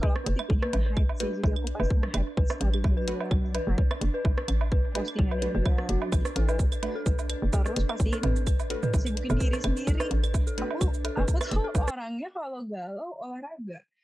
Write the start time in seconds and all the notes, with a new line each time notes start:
Already playing: D4
0.03 B4, kick, low woodblock
0.16 cross-stick
0.26 F#1 B4, closed hi-hat
0.39 claves, low woodblock
0.50 B1, kick
0.62 B4, cross-stick
0.73 A1, closed hi-hat, low woodblock
0.86 B4
0.97 kick, claves
1.09 low woodblock
1.20 A3 D4 F#4 B4, closed hi-hat
1.44 B1 B4, kick, low woodblock
1.56 claves
1.67 closed hi-hat
1.80 F#1 B4, low woodblock
1.90 kick
2.03 B4, cross-stick
2.14 F#1, closed hi-hat, claves, low woodblock
2.37 B1 B4, kick
2.50 cross-stick, low woodblock
2.61 A1 B4, closed hi-hat
2.74 claves
2.84 kick, low woodblock
2.97 B4
3.08 A3 D4 F#4 B4, closed hi-hat
3.20 B4, low woodblock
3.31 B1, kick, claves
3.54 B4, closed hi-hat, low woodblock
3.67 F#1
3.78 B4, kick
3.91 cross-stick, claves, low woodblock
4.01 F#1, closed hi-hat
4.14 B4
4.25 B1, kick, low woodblock
4.37 B4, cross-stick
4.48 A1, closed hi-hat, claves
4.61 low woodblock
4.72 B4, kick
4.95 A3 D4 F#4 B4, closed hi-hat, low woodblock
5.08 claves
5.19 B1, kick
5.31 B4, low woodblock
5.42 A3 D4 F#4 B4, closed hi-hat
5.55 F#1 B4
5.65 kick, claves, low woodblock
5.78 cross-stick
5.89 F#1 F#4, closed hi-hat
6.02 low woodblock
6.12 B1 B4, kick, cabasa, claves, low woodblock
6.25 cross-stick, cabasa
6.36 A1 A4, closed hi-hat
6.49 B4, cabasa, low woodblock
6.59 kick, cabasa
6.72 B4, cabasa, claves
6.83 A3 D4 F#4 B4, closed hi-hat, low woodblock
6.95 A4
7.06 B1 B4, kick, cabasa
7.19 cabasa, low woodblock
7.29 B4, closed hi-hat, claves
7.42 F#1
7.53 A4, kick, cabasa, low woodblock
7.66 B4, cross-stick, cabasa
7.76 F#1, closed hi-hat
7.89 B4, claves, low woodblock
8.00 B1, kick, cabasa
8.12 A4, cross-stick, cabasa
8.23 A1 B4, closed hi-hat, mid tom, low woodblock
8.36 cabasa
8.47 B4, kick, cabasa, claves
8.59 cabasa, low woodblock
8.70 A3 D4 F#4 A4 B4, closed hi-hat
8.83 B4, mid tom, cabasa
8.94 B1, kick, cabasa, low woodblock
9.06 B4, cabasa, claves
9.17 closed hi-hat
9.30 F#1 A4, mid tom, cabasa, low woodblock
9.40 B4, kick, cabasa
9.53 cross-stick, cabasa
9.64 F#1 B4, closed hi-hat, claves, low woodblock
9.77 cabasa
9.87 B1 A4, kick, cabasa
10.00 B4, cross-stick, cabasa, low woodblock
10.11 A1, closed hi-hat
10.24 B4, cabasa, claves
10.34 kick, cabasa, low woodblock
10.47 A4, cabasa
10.58 A3 D4 F#4 B4, closed hi-hat
10.71 low woodblock
10.81 B1 B4, kick, cabasa, claves
10.94 cabasa
11.04 A4, closed hi-hat, low woodblock
11.17 F#1 B4
11.28 kick, cabasa
11.41 B4, cross-stick, cabasa, claves, low woodblock
11.51 F#1, closed hi-hat
11.64 A4
11.75 B1 B4, kick, cabasa, low woodblock